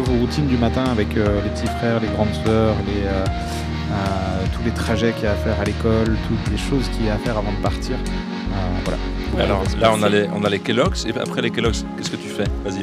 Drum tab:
HH |x-x-x-x-|x-x-x-x-|x-x-x-x-|x-x-x-x-|
TB |--x---x-|--x---x-|--x---x-|--x---x-|
SD |--o---o-|--o---o-|--o---o-|--o---o-|
BD |o--o----|o--o---o|o--o----|o--o-o-o|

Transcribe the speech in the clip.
vos routines du matin avec euh, les petits frères, les grandes sœurs, les, euh, euh, tous les trajets qu'il y a à faire à l'école, toutes les choses qu'il y a à faire avant de partir, euh, voilà. Alors là, on a, les, on a les Kellogg's. Et après les Kellogg's, qu'est-ce que tu fais? Vas-y,